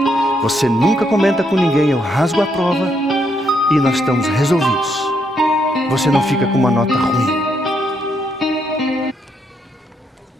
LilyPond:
<<
  \new Staff \with { instrumentName = "Synth bell" } { \time 4/4 \key aes \major \tempo 4 = 79 bes''4 aes''2~ aes''8 r8 | r8 ees'''4 r8 c'''4 bes''4 | aes''4 ees'''2 r4 | }
  \new Staff \with { instrumentName = "Clean electric guitar" } { \time 4/4 \key aes \major aes'4 des'8 fes'8 aes'4 fes'8 des'8 | g'4 c'8 ees'8 g'4 ees'8 c'8 | g4 c'8 ees'8 g'4 ees'8 c'8 | }
>>